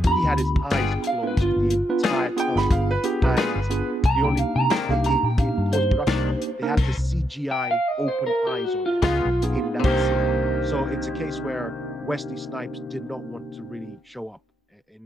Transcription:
0.00 0.15 F2 medium
0.00 closed hi-hat medium
0.04 0.58 B3 medium
0.04 0.58 D4 medium
0.04 0.58 F4 medium
0.04 0.59 G4 medium
0.04 0.70 B5 medium
0.04 kick loud
0.23 0.59 D2 medium
0.38 closed hi-hat medium
0.56 kick medium
0.70 0.96 G1 medium
0.70 0.92 G3 medium
0.70 1.11 B3 medium
0.70 0.93 B3 medium
0.70 1.11 D4 medium
0.70 1.11 F4 medium
0.70 0.93 F4 medium
0.70 1.11 G#4 medium
0.70 0.93 G#4 medium
0.70 1.04 G5 medium
0.70 snare loud
0.70 closed hi-hat medium
1.04 1.23 F5 medium
1.04 closed hi-hat medium
1.23 1.73 B3 medium
1.23 1.73 D4 medium
1.23 1.73 F4 medium
1.23 1.74 B4 medium
1.27 1.39 B4 medium
1.37 1.51 G1 loud
1.37 kick loud
1.37 closed hi-hat medium
1.42 3.35 F4 loud
1.56 1.81 G1 medium
1.70 closed hi-hat medium
1.89 2.28 B3 medium
1.89 2.28 D4 medium
1.89 2.28 F4 medium
1.89 2.28 B4 medium
2.04 2.25 G3 medium
2.04 2.25 B3 medium
2.04 2.26 F4 medium
2.04 2.26 G#4 medium
2.04 snare loud
2.04 closed hi-hat medium
2.36 2.91 B3 medium
2.36 2.91 D4 medium
2.36 2.91 F4 medium
2.36 2.91 G#4 loud
2.36 2.56 G5 medium
2.36 closed hi-hat medium
2.56 2.67 G1 medium
2.56 2.70 B5 medium
2.56 snare soft
2.71 2.96 G1 loud
2.71 2.88 F5 medium
2.71 kick loud
2.71 closed hi-hat medium
2.91 3.04 B4 medium
3.04 3.58 B3 medium
3.04 3.58 D4 medium
3.04 3.58 F4 medium
3.04 3.21 G4 medium
3.04 3.58 G#4 medium
3.04 closed hi-hat medium
3.22 3.34 B1 medium
3.22 3.37 B4 medium
3.22 kick medium
3.35 3.59 G3 medium
3.35 3.59 B3 medium
3.35 3.59 F4 medium
3.35 3.59 G#4 medium
3.35 3.39 A#4 medium
3.35 snare medium
3.35 closed hi-hat medium
3.39 3.88 B4 medium
3.56 3.81 G1 medium
3.70 4.03 B3 medium
3.70 4.04 D4 medium
3.70 4.04 F4 medium
3.70 4.04 G#4 medium
3.70 closed hi-hat medium
4.04 4.43 C2 medium
4.04 4.22 A#5 loud
4.04 kick loud
4.04 closed hi-hat medium
4.23 4.73 A#3 medium
4.23 4.74 D4 medium
4.23 4.73 D#4 medium
4.23 4.74 G4 medium
4.23 4.39 G5 medium
4.37 4.56 F5 medium
4.37 closed hi-hat medium
4.56 4.67 C3 medium
4.56 4.70 A#5 medium
4.70 4.92 C3 medium
4.70 4.92 D#3 medium
4.70 4.92 A#3 medium
4.70 4.93 D4 medium
4.70 4.90 G5 medium
4.70 snare loud
4.70 closed hi-hat medium
4.89 5.15 C2 medium
4.89 5.29 A#3 medium
4.89 5.29 D4 medium
4.89 5.29 D#4 medium
4.89 5.29 G4 medium
4.89 5.04 F5 medium
5.04 5.24 A#5 loud
5.04 closed hi-hat medium
5.23 5.49 A#2 medium
5.23 5.39 G5 medium
5.38 5.93 A#3 medium
5.38 5.94 D4 medium
5.38 5.94 D#4 medium
5.38 5.94 G4 medium
5.38 5.72 F5 medium
5.38 kick loud
5.38 closed hi-hat medium
5.58 5.95 G2 medium
5.73 7.10 C5 medium
5.73 closed hi-hat medium
5.91 kick medium
6.07 6.33 C2 medium
6.07 6.29 C3 medium
6.07 6.30 D#3 medium
6.07 6.49 A#3 medium
6.07 6.30 A#3 medium
6.07 6.49 D4 medium
6.07 6.30 D4 medium
6.07 6.49 D#4 medium
6.07 6.49 G4 medium
6.07 snare loud
6.07 closed hi-hat medium
6.42 closed hi-hat medium
6.62 6.78 A#3 medium
6.62 6.78 D4 medium
6.62 6.78 D#4 medium
6.62 6.78 A#4 loud
6.77 6.93 C2 loud
6.77 kick loud
6.77 closed hi-hat medium
6.77 crash medium
6.97 7.25 C2 medium
7.51 7.70 G5 medium
7.71 7.88 F5 medium
7.88 8.08 D#5 medium
8.08 8.24 C5 medium
8.27 8.46 A#4 medium
8.47 8.64 G4 medium
8.64 8.85 F#4 medium
8.86 9.01 F4 medium
9.02 9.19 C#2 loud
9.02 9.28 C#3 medium
9.02 9.28 G#3 medium
9.02 9.29 B3 medium
9.02 9.41 F4 loud
9.02 9.64 F4 medium
9.02 9.29 F4 medium
9.02 kick medium
9.02 snare medium
9.02 closed hi-hat medium
9.25 9.56 B1 medium
9.42 9.84 B3 medium
9.42 9.84 D#4 medium
9.42 9.84 F4 medium
9.42 9.84 G#4 medium
9.42 closed hi-hat medium
9.80 13.92 C3 medium
9.80 13.90 A#3 medium
9.80 13.92 D4 medium
9.84 13.93 C2 medium
9.84 13.97 D#3 medium
9.84 13.93 D#4 medium
9.84 13.93 G4 medium
9.84 13.94 G4 medium
9.84 13.93 C5 medium
9.84 kick medium
9.84 crash medium
9.88 14.00 A#3 medium

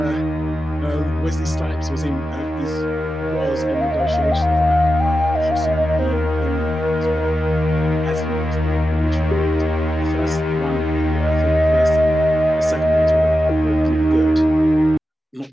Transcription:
0.00 1.28 D#2 medium
0.00 1.28 D#3 medium
0.00 0.52 D#4 medium
0.00 1.73 G4 soft
1.29 14.98 D#2 medium
1.29 14.98 D#3 medium
2.61 3.37 A#4 medium
3.35 3.75 C5 medium
3.74 3.82 D#5 medium
3.81 3.93 F5 medium
3.91 4.01 D#5 medium
4.00 4.08 F5 medium
4.07 4.15 D#5 medium
4.13 4.24 F5 medium
4.23 4.33 D#5 medium
4.32 4.43 G5 medium
4.42 5.02 F5 medium
5.00 5.37 G5 medium
5.35 5.52 D#5 medium
5.51 5.65 F5 medium
5.64 5.75 D#5 medium
5.76 5.86 D#5 medium
5.88 6.00 D#5 medium
5.99 6.14 C5 medium
6.13 8.76 A#4 medium
9.31 14.98 G4 medium
11.18 12.75 D#5 loud
12.79 13.51 D#5 medium
13.50 14.98 D#4 medium

